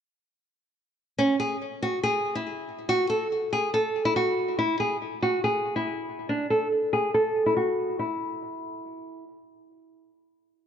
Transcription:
1.18 1.35 C#4 medium
1.40 1.56 G#4 medium
1.82 1.99 F#4 medium
2.03 2.33 G#4 medium
2.35 2.85 E4 medium
2.89 3.05 F#4 medium
3.10 3.26 A4 medium
3.53 3.69 G#4 medium
3.74 4.04 A4 medium
4.05 4.14 E4 medium
4.16 4.56 F#4 medium
4.59 4.75 E4 medium
4.80 4.96 G#4 medium
5.22 5.39 F#4 medium
5.44 5.74 G#4 medium
5.76 6.26 E4 medium
6.29 6.46 D4 medium
6.50 6.67 A4 medium
6.93 7.09 G#4 medium
7.14 7.44 A4 medium
7.46 7.54 E4 medium
7.57 7.97 F#4 medium
7.99 9.23 E4 medium

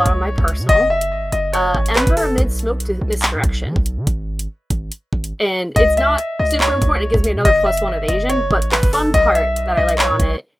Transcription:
0.00 0.65 C#5 medium
0.06 0.28 C#2 loud
0.06 kick medium
0.06 closed hi-hat medium
0.27 0.37 B1 loud
0.38 0.61 C#2 loud
0.38 kick loud
0.48 closed hi-hat medium
0.59 0.69 C#3 loud
0.69 1.13 F#1 loud
0.69 0.86 D#5 loud
0.69 kick loud
0.69 closed hi-hat medium
0.90 1.30 E5 medium
1.01 closed hi-hat medium
1.11 1.24 G#1 loud
1.23 1.32 F#1 loud
1.32 1.73 F#1 loud
1.32 1.50 D#5 medium
1.32 closed hi-hat medium
1.53 1.93 C#5 medium
1.53 closed hi-hat medium
1.75 2.06 A1 loud
1.75 kick medium
1.86 closed hi-hat medium
1.96 2.13 B4 medium
1.96 clap loud
2.07 2.37 F#1 loud
2.07 kick loud
2.07 closed hi-hat medium
2.17 2.34 A4 medium
2.17 open hi-hat medium
2.38 2.99 B1 loud
2.38 kick loud
2.38 closed hi-hat medium
2.59 closed hi-hat medium
2.80 closed hi-hat medium
3.01 3.35 B1 loud
3.13 closed hi-hat medium
3.22 clap loud
3.34 3.43 B2 loud
3.44 3.66 B1 loud
3.44 kick medium
3.44 closed hi-hat medium
3.65 3.75 F#3 loud
3.76 3.99 B1 loud
3.76 kick loud
3.86 closed hi-hat medium
3.97 4.07 D#3 loud
4.07 4.48 G#1 loud
4.07 kick loud
4.07 closed hi-hat medium
4.39 closed hi-hat medium
4.70 4.91 G#1 loud
4.70 kick loud
4.70 closed hi-hat medium
4.92 closed hi-hat medium
5.13 5.33 G#1 loud
5.13 kick medium
5.24 closed hi-hat medium
5.76 6.17 C#2 loud
5.76 5.93 D#5 loud
5.76 kick loud
5.76 closed hi-hat medium
5.97 6.37 E5 medium
5.97 closed hi-hat medium
6.18 closed hi-hat medium
6.39 6.73 C#2 loud
6.39 6.57 D#5 medium
6.51 closed hi-hat medium
6.61 7.41 C#5 medium
6.61 clap loud
6.72 6.81 G#2 loud
6.82 7.04 C#2 loud
6.82 kick medium
6.82 closed hi-hat medium
7.03 7.13 B1 loud
7.14 7.37 C#2 loud
7.14 kick loud
7.24 closed hi-hat medium
7.35 7.45 C#3 loud
7.45 7.89 F#1 loud
7.45 7.62 D#5 loud
7.45 kick loud
7.45 closed hi-hat medium
7.66 8.06 E5 medium
7.77 closed hi-hat medium
7.87 8.00 G#1 loud
7.99 8.08 F#1 loud
8.08 8.49 F#1 loud
8.08 8.26 D#5 medium
8.08 closed hi-hat medium
8.29 8.69 C#5 medium
8.29 closed hi-hat medium
8.51 8.82 A1 loud
8.51 kick medium
8.62 closed hi-hat medium
8.72 8.89 B4 medium
8.72 clap loud
8.83 9.13 F#1 loud
8.83 kick loud
8.83 closed hi-hat medium
8.93 9.10 A4 medium
8.93 open hi-hat medium
9.14 9.75 B1 loud
9.14 9.31 D#5 medium
9.14 kick loud
9.14 closed hi-hat medium
9.35 9.75 E5 medium
9.35 closed hi-hat medium
9.56 closed hi-hat medium
9.77 10.11 B1 loud
9.77 9.95 D#5 medium
9.89 closed hi-hat medium
9.98 10.38 C#5 medium
9.98 clap loud
10.10 10.19 B2 loud
10.20 10.38 B1 loud
10.20 kick medium
10.20 closed hi-hat medium

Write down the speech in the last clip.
out on my personal. Uh, Ember amid smoke di- misdirection, and it's not super important. It gives me another plus one evasion, but the fun part that I like on it